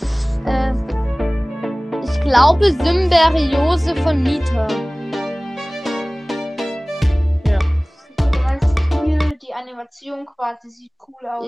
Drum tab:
SD |----------------|----------------|----------------|----r----r--r--r|
BD |----------------|----------------|----------------|o--o----o--o----|